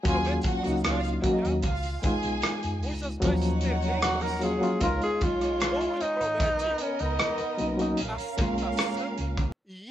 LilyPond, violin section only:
\new Staff \with { instrumentName = "Violin section" } { \time 4/4 \key ees \minor \tempo 4 = 76 <aes' aes''>8 <ges' ges''>8 <f' f''>8 <ees' ees''>8 <f' f''>8 <aes' aes''>4 r8 | <ees' des'' ges''>2 <aes f' des''>2 | <b ais' dis''>2 <des' bes' f''>2 | }